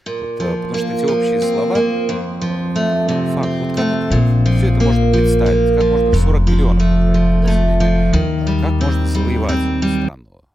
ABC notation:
X:1
M:6/8
L:1/8
Q:3/8=59
K:Fmix
V:1 name="Steel-string acoustic guitar" clef=bass
B,, F, B, F, C B, | F,, F, A, C, C A, | B,, F, B, F, B, F, | F,, F, A, F, A, F, |
E, G, C G, C G, |]
V:2 name="Upright bass" clef=bass
z6 | z6 | B,,,6 | F,,,6 |
E,,6 |]